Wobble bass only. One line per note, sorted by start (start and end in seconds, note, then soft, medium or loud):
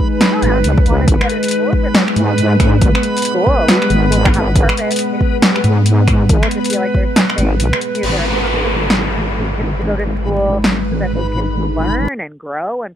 0.42 0.64 G#1 loud
0.64 0.77 C#2 loud
0.86 1.06 C#2 medium
1.08 1.20 G#1 loud
2.16 2.81 G#2 medium
2.82 2.94 G#1 loud
3.90 4.54 G#1 loud
4.56 4.68 G#1 loud
5.64 6.28 G#2 medium
6.29 6.42 G#1 loud
7.38 7.61 G#1 loud
7.60 7.72 B1 medium
8.03 12.08 G#1 medium